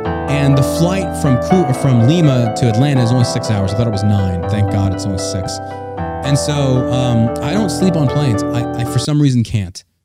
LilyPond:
<<
  \new Staff \with { instrumentName = "Harp" } { \time 4/4 \key e \minor \tempo 4 = 81 << { g''2 fis''2 | g''1 | g''1 | } \\ { \tuplet 3/2 { e''8 e''8 d''8 e''8 g''8 d''8 r8 e''8 c''8 e''8 fis''8 c''8~ } | \tuplet 3/2 { c''8 e''8 b'8 e''8 g''8 b'8 g''8 e''8 b'8 e''8 g''8 b'8~ } | \tuplet 3/2 { b'8 d''8 a'8 d''8 g''8 a'8 g''8 d''8 a'8 d''8 g''8 a'8 } | } >> }
  \new Staff \with { instrumentName = "Harp" } { \time 4/4 \key e \minor \tuplet 3/2 { e,8 d'4~ } d'4 \tuplet 3/2 { a,,8 c'4~ } c'4 | \tuplet 3/2 { c,8 b4~ } b4 \tuplet 3/2 { g,8 b4~ } b4 | \tuplet 3/2 { e,8 a8 d'8~ d'4 d'8 b,8 a8 d'8~ d'4 d'8 } | }
>>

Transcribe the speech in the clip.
And the flight from from Lima to Atlanta is only six hours. I thought it was nine. Thank God it's only six. And so um, I don't sleep on planes. I, I for some reason can't.